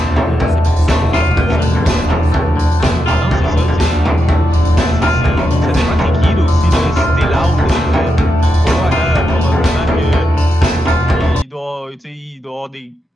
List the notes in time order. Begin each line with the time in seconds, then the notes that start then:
Already playing: D2 D3 F3 A3 D4 A4 D5
0.04 D2
0.16 A2, floor tom, mid tom
0.40 D2 A3, kick, floor tom
0.65 D1 D3, tambourine
0.76 tambourine
0.88 A3, kick, snare, floor tom, mid tom, tambourine
1.02 D1
1.13 F4, mid tom, tambourine
1.26 D1, tambourine
1.36 D2, kick, floor tom
1.50 mid tom, tambourine
1.59 A1 D3, tambourine
1.75 floor tom
1.85 D1 A3, kick, snare, tambourine
2.09 A2, floor tom, mid tom
2.23 D2, tambourine
2.32 A3, kick, floor tom
2.46 D2
2.56 D3, tambourine
2.72 tambourine
2.80 F1 A3, kick, snare, floor tom, mid tom, tambourine
3.06 D1 F4, mid tom, tambourine
3.20 tambourine
3.31 D1 D2, kick, floor tom
3.44 mid tom
3.57 D3, tambourine
3.68 D1, floor tom
3.80 A3, kick, snare, tambourine
3.92 D2
4.04 A2, floor tom, mid tom
4.17 tambourine
4.28 D2 A3, kick, floor tom
4.51 D1 D3, tambourine
4.65 tambourine
4.77 A3, kick, snare, floor tom, mid tom, tambourine
4.89 D1
5.02 F4, mid tom, tambourine
5.14 D1, tambourine
5.24 D2, kick, floor tom
5.37 mid tom, tambourine
5.51 A1 D3, tambourine
5.62 floor tom
5.74 D1 A3, kick, snare, tambourine
5.99 A2, floor tom, mid tom
6.12 D2
6.23 A3, kick, floor tom
6.36 D2
6.48 F1 D3, tambourine
6.60 tambourine
6.71 E1 A3, kick, snare, floor tom, mid tom, tambourine
6.96 D1 F4, mid tom, tambourine
7.21 D1 D2, kick, floor tom
7.33 mid tom, tambourine
7.44 D3, tambourine
7.57 D1, floor tom
7.69 A3, kick, snare, tambourine
7.81 D2
7.93 A2, floor tom, mid tom
8.06 tambourine
8.18 D2 A3, kick, floor tom
8.42 D1 D3, tambourine
8.54 tambourine
8.66 A3, kick, snare, floor tom, mid tom, tambourine
8.80 D1
8.91 F4, mid tom, tambourine
9.03 D1, tambourine
9.15 D2, kick, floor tom
9.28 mid tom, tambourine
9.39 A1 D3, tambourine
9.52 floor tom
9.63 D1 A3, kick, snare, tambourine
9.87 A2, floor tom, mid tom
10.01 D2, tambourine
10.12 A3, kick, floor tom
10.25 D2
10.37 D3, tambourine
10.51 tambourine
10.61 F1 A3, kick, snare, floor tom, mid tom, tambourine
10.85 D1 F4, mid tom, tambourine
11.00 tambourine
11.08 D1 D2, kick, floor tom
11.20 mid tom, tambourine
11.35 D3, tambourine